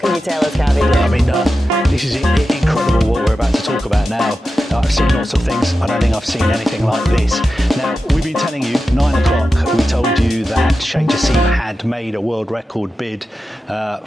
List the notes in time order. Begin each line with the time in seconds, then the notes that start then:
0.03 G#3 C#4 F4 C5, snare, closed hi-hat
0.15 muted clean electric guitar stroke, closed hi-hat
0.29 muted clean electric guitar stroke, snare, closed hi-hat
0.41 muted clean electric guitar stroke, snare
0.55 G#1, muted clean electric guitar stroke, kick, closed hi-hat
0.67 C#2, kick, snare, open hi-hat
0.80 D2 G#3 C#4 F4 C5, closed hi-hat
0.92 D#2 G3 C#4 F4 C#5, kick, closed hi-hat
1.07 muted clean electric guitar stroke, closed hi-hat
1.19 D#2, muted clean electric guitar stroke, kick, closed hi-hat
1.32 G3 C#4 F4 C5, snare, closed hi-hat
1.45 C#2, snare
1.59 muted clean electric guitar stroke, closed hi-hat
1.70 G3 C#4 F4 C5, closed hi-hat
1.85 F2, muted clean electric guitar stroke, kick, snare, closed hi-hat
1.98 closed hi-hat
2.11 D#2, muted clean electric guitar stroke, snare, closed hi-hat
2.23 D#2 G3 C#4 F4 C5, closed hi-hat
2.37 muted clean electric guitar stroke, kick, snare, closed hi-hat
2.49 muted clean electric guitar stroke, snare
2.63 D#3, muted clean electric guitar stroke, kick, closed hi-hat
2.75 G3 C#4 F4 C5, snare, open hi-hat
2.89 A1 G3 C#4 F4 C5, kick, closed hi-hat
3.01 A#1, muted clean electric guitar stroke, kick, closed hi-hat
3.14 G#3 C#4 F4 C5, closed hi-hat
3.27 muted clean electric guitar stroke, kick, closed hi-hat
3.41 A#1, muted clean electric guitar stroke, snare, closed hi-hat
3.53 muted clean electric guitar stroke, snare
3.67 G#3 C#4 F4 C5, closed hi-hat
3.79 G#1, muted clean electric guitar stroke, closed hi-hat
3.93 G#1, muted clean electric guitar stroke, kick, snare, closed hi-hat
4.05 muted clean electric guitar stroke, closed hi-hat
4.19 G#3 C#4 F4 C5, snare, closed hi-hat
4.31 muted clean electric guitar stroke, closed hi-hat
4.45 muted clean electric guitar stroke, snare, closed hi-hat
4.57 muted clean electric guitar stroke, snare
4.71 A#1, muted clean electric guitar stroke, kick, closed hi-hat
4.83 G#1, kick, snare, open hi-hat
4.97 A1 G#3 C#4 F4 C5, closed hi-hat
5.09 G#3 C#4 F4 C#5, kick, closed hi-hat
5.23 muted clean electric guitar stroke, closed hi-hat
5.35 A#1, muted clean electric guitar stroke, kick, closed hi-hat
5.49 G#3 C#4 F4 C5, snare, closed hi-hat
5.62 F2, snare
5.75 muted clean electric guitar stroke, closed hi-hat
5.87 G#3 C#4 F4 C5, closed hi-hat
6.01 C#2, muted clean electric guitar stroke, kick, snare, closed hi-hat
6.14 closed hi-hat
6.27 F2, muted clean electric guitar stroke, snare, closed hi-hat
6.39 F2 G#3 C#4 F4 C5, closed hi-hat
6.54 muted clean electric guitar stroke, snare, closed hi-hat
6.66 muted clean electric guitar stroke, snare
6.79 A#2, muted clean electric guitar stroke, closed hi-hat
6.91 G#3 C#4 F4 C5, snare, open hi-hat
7.05 A1 G#3 C#4 F4 C5, kick, closed hi-hat
7.18 A#1, kick, closed hi-hat
7.31 G#3 C#4 F4 C5, closed hi-hat
7.43 muted clean electric guitar stroke, kick, closed hi-hat
7.57 A#1, muted clean electric guitar stroke, snare, closed hi-hat
7.69 muted clean electric guitar stroke, snare
7.83 G#3 C#4 F4 C5, closed hi-hat
7.95 F1, muted clean electric guitar stroke, closed hi-hat
8.08 F1, muted clean electric guitar stroke, kick, snare, closed hi-hat
8.21 muted clean electric guitar stroke, closed hi-hat
8.34 G#3 C#4 F4 C5, snare, closed hi-hat
8.47 muted clean electric guitar stroke, closed hi-hat
8.60 muted clean electric guitar stroke, snare, closed hi-hat
8.73 muted clean electric guitar stroke, snare
8.87 G#1, muted clean electric guitar stroke, kick, closed hi-hat
9.00 C#2, kick, snare, open hi-hat
9.12 D2 G#3 C#4 F4 C5, closed hi-hat
9.25 D#2 C#4 F4 G4 C#5, kick, closed hi-hat
9.39 muted clean electric guitar stroke, closed hi-hat
9.51 D#2, muted clean electric guitar stroke, kick, closed hi-hat
9.64 C#4 F4 G4 C5, snare, closed hi-hat
9.78 C#2, snare
9.91 muted clean electric guitar stroke, closed hi-hat
10.03 C#4 F4 G4 C5, closed hi-hat
10.17 F2, muted clean electric guitar stroke, kick, snare, closed hi-hat
10.30 closed hi-hat
10.43 D#2, muted clean electric guitar stroke, snare, closed hi-hat
10.56 D#2 C#4 F4 G4 C5, closed hi-hat
10.69 muted clean electric guitar stroke, kick, snare, closed hi-hat
10.82 muted clean electric guitar stroke
10.95 D#3, muted clean electric guitar stroke
11.07 C#4 F4 G4 C5, snare
11.21 A1 C#4 F4 G4 C5, snare
11.33 A#1 G#3 C#4 F4 C5, kick, crash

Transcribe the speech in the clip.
can you tell us, Cavi? Look, I mean, uh, this is incredible what we're about to talk about now. Uh, I've seen lots of things. I don't think I've seen anything like this. Now, we've been telling you, nine o'clock, we told you that Sheikh Jassim had made a world record bid uh,